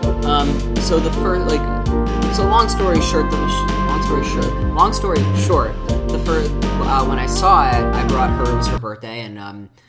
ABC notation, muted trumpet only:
X:1
M:4/4
L:1/8
Q:"Swing 16ths" 1/4=82
K:Gm
V:1 name="Muted trumpet"
z2 E F2 G3 | c6 z2 | z2 E F G2 E2 |]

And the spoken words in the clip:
Um, so the first like, so long story short, the sh- long story short, long story short, the first uh, when I saw it, I brought her. It was her birthday, and um,